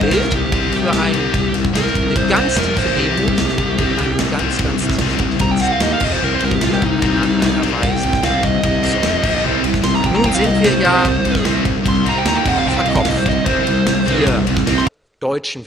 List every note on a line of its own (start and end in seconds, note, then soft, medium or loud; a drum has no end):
0.00 0.10 G3 medium
0.00 0.12 C5 medium
0.00 kick medium
0.11 0.24 C2 medium
0.11 0.31 C3 medium
0.11 0.31 G3 medium
0.11 0.33 A#4 medium
0.11 snare loud
0.11 ride medium
0.22 snare soft
0.31 0.44 C2 medium
0.31 0.51 C3 medium
0.31 0.51 G3 medium
0.31 1.53 G4 loud
0.31 kick medium
0.31 ride medium
0.52 0.66 C2 medium
0.52 0.72 C3 medium
0.52 0.73 G3 medium
0.52 0.73 C4 loud
0.52 kick loud
0.52 ride medium
0.72 0.85 C2 medium
0.72 0.92 C3 medium
0.72 0.92 G3 medium
0.72 ride medium
0.93 1.06 C2 medium
0.93 1.12 C3 medium
0.93 1.13 G3 medium
0.93 snare loud
0.93 ride medium
1.13 1.27 C2 medium
1.13 1.33 C3 medium
1.13 1.33 G3 medium
1.13 1.34 C4 medium
1.13 ride medium
1.34 1.47 C2 medium
1.34 1.53 C3 medium
1.34 1.53 G3 medium
1.34 kick loud
1.34 ride medium
1.54 1.67 C2 medium
1.54 1.72 C3 medium
1.54 1.73 G3 medium
1.54 ride medium
1.65 kick medium
1.73 1.87 C2 medium
1.73 1.93 C3 medium
1.73 1.93 G3 medium
1.73 1.94 C4 medium
1.73 2.15 A#4 medium
1.73 snare loud
1.73 ride loud
1.86 snare soft
1.94 2.08 C2 medium
1.94 2.13 C3 medium
1.94 2.13 G3 medium
1.94 kick medium
1.94 ride medium
2.15 2.41 C2 medium
2.15 2.33 C3 medium
2.15 2.34 G3 medium
2.15 2.56 C5 medium
2.15 kick loud
2.15 ride medium
2.34 2.54 C3 medium
2.34 2.55 G3 medium
2.34 2.55 C4 medium
2.34 ride medium
2.55 2.69 F1 medium
2.55 2.75 F2 medium
2.55 2.75 C3 medium
2.55 2.75 F3 medium
2.55 snare loud
2.55 ride loud
2.59 2.78 A#4 medium
2.76 2.89 A#1 medium
2.76 2.96 A#2 medium
2.76 2.96 F3 medium
2.76 2.96 A#3 medium
2.76 2.98 C5 medium
2.76 kick loud
2.76 crash medium
2.97 3.10 C2 medium
2.97 3.16 C3 medium
2.97 3.17 G3 medium
2.97 3.17 C4 medium
2.97 5.80 C4 medium
2.97 5.80 G4 medium
2.97 4.17 G4 medium
2.97 5.79 C5 medium
3.17 3.30 C2 medium
3.17 3.36 C3 medium
3.17 3.37 G3 medium
3.17 ride medium
3.28 kick medium
3.38 3.50 C2 medium
3.38 3.57 C3 medium
3.38 3.57 G3 medium
3.38 snare loud
3.38 ride medium
3.48 snare soft
3.58 3.71 C2 medium
3.58 3.78 C3 medium
3.58 3.78 G3 medium
3.58 kick medium
3.58 ride medium
3.78 3.91 C2 medium
3.78 3.98 C3 medium
3.78 3.99 G3 medium
3.78 3.99 C4 medium
3.78 kick loud
3.78 ride medium
3.98 4.13 C2 medium
3.98 4.18 C3 medium
3.98 4.18 G3 medium
3.98 ride medium
4.19 4.33 C2 medium
4.19 4.38 C3 medium
4.19 4.38 G3 medium
4.19 snare loud
4.19 ride medium
4.39 4.53 C2 medium
4.39 4.58 C3 medium
4.39 4.59 G3 loud
4.39 4.59 C4 loud
4.39 ride medium
4.59 4.72 C2 medium
4.59 4.78 C3 medium
4.59 4.78 G3 medium
4.59 kick loud
4.59 ride medium
4.79 4.94 C2 medium
4.79 4.99 C3 medium
4.79 4.99 G3 medium
4.79 ride medium
4.89 kick medium
4.89 snare soft
4.99 5.14 C2 medium
4.99 5.20 C3 medium
4.99 5.20 G3 medium
4.99 5.21 C4 medium
4.99 snare loud
4.99 ride loud
5.08 snare soft
5.19 5.33 C2 medium
5.19 5.40 C3 medium
5.19 kick medium
5.19 ride medium
5.23 5.40 G3 medium
5.39 5.65 C2 medium
5.39 5.60 C3 medium
5.39 5.60 G3 medium
5.39 5.51 A#5 medium
5.39 kick loud
5.39 ride loud
5.51 5.61 G5 medium
5.60 5.81 C3 medium
5.60 5.81 G3 medium
5.60 5.81 C4 loud
5.60 5.72 F#5 medium
5.60 ride medium
5.72 5.82 F5 medium
5.80 5.94 D#2 medium
5.80 6.00 D#3 medium
5.80 6.01 A#3 medium
5.80 6.01 D#4 medium
5.80 6.02 D#4 medium
5.80 6.02 A#4 medium
5.80 5.92 D#5 loud
5.80 6.02 F5 medium
5.80 snare loud
5.80 ride loud
5.92 6.04 F5 medium
6.00 6.14 F1 medium
6.00 6.21 F2 medium
6.00 6.19 C3 medium
6.00 6.22 F3 medium
6.00 6.21 F3 loud
6.00 6.21 C4 medium
6.00 9.21 G4 medium
6.00 kick loud
6.00 crash loud
6.04 6.13 D#5 medium
6.13 6.24 C5 medium
6.20 6.35 C2 medium
6.20 6.40 C3 medium
6.20 6.41 G3 loud
6.20 9.21 C4 medium
6.20 6.41 C4 loud
6.20 6.35 A#4 medium
6.20 9.02 C5 medium
6.35 6.43 C5 medium
6.40 6.55 C2 medium
6.40 6.61 C3 medium
6.40 6.61 G3 medium
6.40 ride medium
6.45 6.55 A#4 medium
6.51 6.63 G4 medium
6.51 kick medium
6.61 6.75 C2 medium
6.61 6.80 C3 medium
6.61 6.81 G3 medium
6.61 6.73 F4 medium
6.61 snare loud
6.61 ride loud
6.72 6.83 G4 medium
6.72 snare soft
6.82 6.95 C2 medium
6.82 7.01 C3 medium
6.82 7.01 G3 medium
6.82 7.62 D#4 loud
6.82 kick medium
6.82 ride medium
7.02 7.15 C2 medium
7.02 7.21 C3 medium
7.02 7.22 G3 loud
7.02 7.22 C4 medium
7.02 kick loud
7.02 ride medium
7.23 7.36 C2 medium
7.23 7.41 C3 medium
7.23 7.41 G3 medium
7.23 ride medium
7.42 7.56 C2 medium
7.42 7.61 C3 medium
7.42 7.61 G3 medium
7.42 snare loud
7.42 ride loud
7.62 7.76 C2 medium
7.62 7.81 C3 medium
7.62 7.82 G3 loud
7.62 7.82 C4 loud
7.62 ride medium
7.82 7.96 C2 medium
7.82 8.01 C3 medium
7.82 8.01 G3 medium
7.82 8.22 G5 loud
7.82 kick loud
7.82 ride medium
8.03 8.17 C2 medium
8.03 8.21 C3 medium
8.03 8.21 G3 medium
8.03 ride medium
8.13 kick medium
8.13 snare soft
8.23 8.36 C2 medium
8.23 8.41 C3 medium
8.23 8.42 G3 medium
8.23 8.43 C4 medium
8.23 8.44 F5 medium
8.23 snare loud
8.23 ride medium
8.43 8.56 C2 medium
8.43 8.61 C3 medium
8.43 8.62 G3 medium
8.43 8.63 D#5 loud
8.43 kick medium
8.43 ride medium
8.64 8.89 C2 medium
8.64 8.82 C3 medium
8.64 8.83 G3 medium
8.64 9.43 D#5 medium
8.64 kick loud
8.64 ride medium
8.83 9.03 C3 medium
8.83 9.03 G3 medium
8.83 9.03 C4 loud
8.83 ride medium
9.03 9.17 F1 medium
9.03 9.23 F2 medium
9.03 9.23 C3 medium
9.03 9.24 F3 medium
9.03 9.22 F3 medium
9.03 snare loud
9.03 ride loud
9.23 9.36 A#1 medium
9.23 9.43 A#2 medium
9.23 9.43 F3 loud
9.23 9.44 A#3 medium
9.23 9.43 A#3 loud
9.23 9.44 F4 medium
9.23 12.22 C5 medium
9.23 kick loud
9.23 crash loud
9.43 9.57 C2 medium
9.43 9.62 C3 medium
9.43 9.63 G3 loud
9.43 9.63 C4 medium
9.43 12.23 C4 medium
9.43 12.23 G4 medium
9.63 9.77 C2 medium
9.63 9.81 C3 medium
9.63 9.82 G3 medium
9.63 ride medium
9.74 kick medium
9.74 snare soft
9.82 9.98 C2 medium
9.82 10.01 C3 medium
9.82 10.02 G3 medium
9.82 9.94 C6 loud
9.82 snare loud
9.82 ride loud
9.94 10.05 A#5 medium
9.94 snare soft
10.03 10.17 C2 medium
10.03 10.22 C3 medium
10.03 10.22 G3 medium
10.03 10.15 G5 medium
10.03 kick medium
10.03 ride medium
10.15 10.24 A#5 medium
10.23 10.37 C2 medium
10.23 10.42 C3 medium
10.23 10.43 G3 medium
10.23 10.44 C4 loud
10.23 10.34 G5 medium
10.23 kick loud
10.23 ride medium
10.34 10.44 F5 medium
10.43 10.57 C2 medium
10.43 10.62 C3 medium
10.43 10.62 G3 medium
10.43 10.65 D#5 medium
10.43 ride medium
10.64 10.78 C2 medium
10.64 10.83 C3 medium
10.64 10.83 G3 medium
10.64 11.43 C5 loud
10.64 snare loud
10.64 ride medium
10.84 10.98 C2 medium
10.84 11.03 C3 medium
10.84 11.04 G3 loud
10.84 11.04 C4 loud
10.84 ride medium
11.04 11.17 C2 medium
11.04 11.23 C3 medium
11.04 11.23 G3 medium
11.04 kick loud
11.04 ride medium
11.25 11.38 C2 medium
11.25 11.43 C3 medium
11.25 11.43 G3 medium
11.25 ride medium
11.35 kick medium
11.35 snare soft
11.44 11.58 C2 medium
11.44 11.63 C3 medium
11.44 11.63 G3 medium
11.44 11.64 C4 loud
11.44 snare loud
11.44 ride medium
11.64 11.78 C2 medium
11.64 11.82 C3 medium
11.64 11.83 G3 medium
11.64 kick medium
11.64 ride medium
11.83 12.10 C2 medium
11.83 12.03 C3 medium
11.83 12.03 G3 medium
11.83 kick loud
11.83 ride loud
11.88 12.06 C6 medium
12.04 12.24 C3 medium
12.04 12.24 G3 medium
12.04 12.24 C4 loud
12.04 ride medium
12.09 12.17 A#5 medium
12.18 12.27 G5 medium
12.24 12.38 D#2 medium
12.24 12.44 D#3 medium
12.24 12.45 A#3 medium
12.24 12.45 D#4 medium
12.24 12.46 D#4 medium
12.24 12.46 A#4 medium
12.24 12.46 F5 medium
12.24 12.36 A#5 medium
12.24 snare loud
12.24 ride loud
12.36 12.45 G5 medium
12.45 12.58 F1 medium
12.45 12.64 F2 loud
12.45 12.64 C3 loud
12.45 12.66 F3 medium
12.45 12.65 F3 loud
12.45 14.89 C4 medium
12.45 14.89 G4 medium
12.45 12.57 F#5 medium
12.45 kick loud
12.45 crash medium
12.59 12.67 F5 medium
12.65 12.79 C2 medium
12.65 12.83 C3 medium
12.65 12.83 G3 medium
12.65 12.85 C4 loud
12.65 14.89 C5 medium
12.65 12.77 G5 loud
12.77 12.86 F5 loud
12.84 12.98 C2 medium
12.84 13.03 C3 medium
12.84 13.03 G3 medium
12.84 ride medium
12.88 12.97 D#5 medium
12.95 kick medium
12.95 snare soft
13.00 13.08 F5 medium
13.05 13.18 C2 medium
13.05 13.23 C3 medium
13.05 13.23 G3 medium
13.05 13.17 D#5 medium
13.05 snare loud
13.05 ride loud
13.16 13.27 C5 medium
13.16 snare soft
13.25 13.38 C2 medium
13.25 13.44 C3 medium
13.25 13.44 G3 medium
13.25 13.45 D#5 loud
13.25 kick medium
13.25 ride medium
13.45 13.59 C2 medium
13.45 13.65 C3 medium
13.45 13.65 G3 medium
13.45 13.65 C4 loud
13.45 14.24 C5 medium
13.45 kick loud
13.45 ride loud
13.67 13.79 C2 medium
13.67 13.84 C3 medium
13.67 13.85 G3 medium
13.67 ride medium
13.87 14.00 C2 medium
13.87 14.05 C3 medium
13.87 14.05 G3 medium
13.87 snare loud
13.87 ride loud
14.06 14.20 C2 medium
14.06 14.25 C3 medium
14.06 14.25 G3 medium
14.06 14.26 C4 loud
14.06 ride medium
14.26 14.40 C2 medium
14.26 14.44 C3 medium
14.26 14.45 G3 medium
14.26 kick loud
14.26 ride loud
14.47 14.60 C2 medium
14.47 14.65 C3 medium
14.47 14.65 G3 medium
14.47 ride medium
14.57 kick medium
14.57 snare soft
14.66 14.80 C2 medium
14.66 14.85 C3 medium
14.66 14.86 G3 medium
14.66 14.86 C4 medium
14.66 snare loud
14.66 ride medium
14.77 14.87 C6 medium
14.77 snare soft